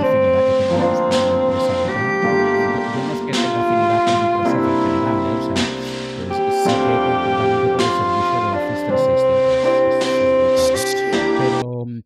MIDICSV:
0, 0, Header, 1, 6, 480
1, 0, Start_track
1, 0, Key_signature, -1, "major"
1, 0, Tempo, 1111111
1, 962, Time_signature, 4, 2, 24, 8
1, 5019, End_track
2, 0, Start_track
2, 0, Title_t, "Tenor saxophone"
2, 0, Program_c, 0, 66
2, 13, Note_on_c, 0, 60, 83
2, 324, Note_off_c, 0, 60, 0
2, 338, Note_on_c, 0, 60, 72
2, 813, Note_on_c, 0, 67, 76
2, 820, Note_off_c, 0, 60, 0
2, 1369, Note_off_c, 0, 67, 0
2, 1455, Note_on_c, 0, 65, 72
2, 1934, Note_on_c, 0, 64, 70
2, 1940, Note_off_c, 0, 65, 0
2, 2408, Note_off_c, 0, 64, 0
2, 2724, Note_on_c, 0, 67, 95
2, 3366, Note_on_c, 0, 65, 79
2, 3373, Note_off_c, 0, 67, 0
2, 3688, Note_on_c, 0, 62, 67
2, 3695, Note_off_c, 0, 65, 0
2, 3847, Note_on_c, 0, 60, 75
2, 3854, Note_off_c, 0, 62, 0
2, 4162, Note_off_c, 0, 60, 0
2, 4167, Note_on_c, 0, 60, 70
2, 4316, Note_off_c, 0, 60, 0
2, 4337, Note_on_c, 0, 60, 76
2, 4643, Note_on_c, 0, 67, 79
2, 4649, Note_off_c, 0, 60, 0
2, 5019, Note_off_c, 0, 67, 0
2, 5019, End_track
3, 0, Start_track
3, 0, Title_t, "Grand piano"
3, 0, Program_c, 1, 0
3, 0, Control_c, 1, 64, 127
3, 12, Control_c, 1, 64, 0
3, 84, Control_c, 1, 64, 127
3, 301, Note_on_c, 1, 53, 47
3, 314, Note_on_c, 1, 58, 45
3, 326, Note_on_c, 1, 60, 42
3, 338, Note_on_c, 1, 62, 45
3, 352, Note_on_c, 1, 65, 50
3, 953, Note_off_c, 1, 53, 0
3, 959, Note_off_c, 1, 58, 0
3, 962, Note_off_c, 1, 62, 0
3, 965, Note_off_c, 1, 60, 0
3, 965, Note_off_c, 1, 65, 0
3, 966, Note_on_c, 1, 55, 43
3, 967, Note_on_c, 1, 57, 37
3, 967, Note_on_c, 1, 58, 42
3, 968, Control_c, 1, 64, 0
3, 969, Note_on_c, 1, 62, 40
3, 971, Note_on_c, 1, 65, 47
3, 1040, Control_c, 1, 64, 127
3, 1916, Note_off_c, 1, 55, 0
3, 1916, Note_off_c, 1, 58, 0
3, 1919, Note_off_c, 1, 62, 0
3, 1922, Note_on_c, 1, 55, 48
3, 1922, Note_on_c, 1, 58, 40
3, 1923, Note_off_c, 1, 57, 0
3, 1923, Note_on_c, 1, 60, 45
3, 1925, Note_off_c, 1, 65, 0
3, 1925, Note_on_c, 1, 62, 44
3, 1925, Note_on_c, 1, 64, 54
3, 1927, Control_c, 1, 64, 0
3, 1996, Control_c, 1, 64, 127
3, 2870, Note_off_c, 1, 55, 0
3, 2871, Note_off_c, 1, 60, 0
3, 2874, Note_off_c, 1, 62, 0
3, 2876, Note_on_c, 1, 57, 40
3, 2877, Note_on_c, 1, 55, 50
3, 2878, Note_on_c, 1, 60, 46
3, 2881, Note_on_c, 1, 62, 45
3, 2883, Note_on_c, 1, 65, 54
3, 2884, Note_off_c, 1, 58, 0
3, 2885, Note_off_c, 1, 64, 0
3, 2888, Control_c, 1, 64, 0
3, 2955, Control_c, 1, 64, 127
3, 4153, Note_off_c, 1, 60, 0
3, 4155, Note_off_c, 1, 62, 0
3, 4160, Note_on_c, 1, 60, 35
3, 4162, Note_on_c, 1, 62, 34
3, 4168, Note_on_c, 1, 64, 36
3, 4171, Note_on_c, 1, 67, 42
3, 4800, Note_off_c, 1, 62, 0
3, 4800, Note_off_c, 1, 64, 0
3, 4801, Note_off_c, 1, 55, 0
3, 4801, Note_off_c, 1, 57, 0
3, 4803, Note_off_c, 1, 67, 0
3, 4804, Note_off_c, 1, 60, 0
3, 4804, Note_off_c, 1, 65, 0
3, 4806, Note_on_c, 1, 58, 38
3, 4806, Note_on_c, 1, 64, 36
3, 4807, Note_on_c, 1, 55, 39
3, 4807, Note_on_c, 1, 62, 37
3, 4809, Control_c, 1, 64, 0
3, 4809, Note_on_c, 1, 67, 45
3, 4885, Control_c, 1, 64, 127
3, 5019, Note_off_c, 1, 55, 0
3, 5019, Note_off_c, 1, 58, 0
3, 5019, Note_off_c, 1, 62, 0
3, 5019, Note_off_c, 1, 64, 0
3, 5019, Note_off_c, 1, 67, 0
3, 5019, End_track
4, 0, Start_track
4, 0, Title_t, "Upright bass"
4, 0, Program_c, 2, 32
4, 4, Note_on_c, 2, 38, 73
4, 625, Note_off_c, 2, 38, 0
4, 643, Note_on_c, 2, 36, 49
4, 792, Note_off_c, 2, 36, 0
4, 796, Note_on_c, 2, 32, 61
4, 948, Note_off_c, 2, 32, 0
4, 960, Note_on_c, 2, 31, 77
4, 1583, Note_off_c, 2, 31, 0
4, 1597, Note_on_c, 2, 38, 52
4, 1747, Note_off_c, 2, 38, 0
4, 1756, Note_on_c, 2, 34, 52
4, 1907, Note_off_c, 2, 34, 0
4, 1912, Note_on_c, 2, 36, 74
4, 2698, Note_off_c, 2, 36, 0
4, 2874, Note_on_c, 2, 41, 72
4, 3822, Note_off_c, 2, 41, 0
4, 3841, Note_on_c, 2, 36, 72
4, 4786, Note_off_c, 2, 36, 0
4, 4806, Note_on_c, 2, 40, 72
4, 5019, Note_off_c, 2, 40, 0
4, 5019, End_track
5, 0, Start_track
5, 0, Title_t, "Muted upright bass strokes"
5, 2711, Note_on_c, 9, 29, 30
5, 2754, Note_off_c, 9, 29, 0
5, 5019, End_track
6, 0, Start_track
6, 0, Title_t, "Drums"
6, 2, Note_on_c, 9, 25, 33
6, 479, Note_off_c, 9, 25, 0
6, 479, Note_on_c, 9, 25, 31
6, 479, Note_on_c, 9, 38, 40
6, 479, Note_on_c, 9, 44, 46
6, 522, Note_off_c, 9, 38, 0
6, 522, Note_off_c, 9, 44, 0
6, 955, Note_off_c, 9, 25, 0
6, 955, Note_on_c, 9, 25, 32
6, 1438, Note_off_c, 9, 25, 0
6, 1438, Note_on_c, 9, 25, 31
6, 1438, Note_on_c, 9, 38, 38
6, 1438, Note_on_c, 9, 44, 42
6, 1481, Note_off_c, 9, 38, 0
6, 1481, Note_off_c, 9, 44, 0
6, 1757, Note_on_c, 9, 38, 24
6, 1800, Note_off_c, 9, 38, 0
6, 1919, Note_off_c, 9, 25, 0
6, 1919, Note_on_c, 9, 25, 31
6, 2400, Note_off_c, 9, 25, 0
6, 2400, Note_on_c, 9, 25, 34
6, 2400, Note_on_c, 9, 38, 38
6, 2400, Note_on_c, 9, 44, 46
6, 2444, Note_off_c, 9, 38, 0
6, 2444, Note_off_c, 9, 44, 0
6, 2885, Note_off_c, 9, 25, 0
6, 2885, Note_on_c, 9, 25, 32
6, 2885, Note_on_c, 9, 38, 26
6, 2928, Note_off_c, 9, 38, 0
6, 3364, Note_off_c, 9, 25, 0
6, 3364, Note_on_c, 9, 25, 37
6, 3364, Note_on_c, 9, 38, 34
6, 3364, Note_on_c, 9, 44, 44
6, 3407, Note_off_c, 9, 38, 0
6, 3407, Note_off_c, 9, 44, 0
6, 3843, Note_off_c, 9, 25, 0
6, 3843, Note_on_c, 9, 25, 31
6, 4323, Note_off_c, 9, 25, 0
6, 4323, Note_on_c, 9, 25, 40
6, 4323, Note_on_c, 9, 38, 39
6, 4323, Note_on_c, 9, 44, 53
6, 4366, Note_off_c, 9, 38, 0
6, 4366, Note_off_c, 9, 44, 0
6, 4806, Note_off_c, 9, 25, 0
6, 4806, Note_on_c, 9, 25, 40
6, 4806, Note_on_c, 9, 38, 27
6, 4849, Note_off_c, 9, 38, 0
6, 5019, Note_off_c, 9, 25, 0
6, 5019, End_track
0, 0, End_of_file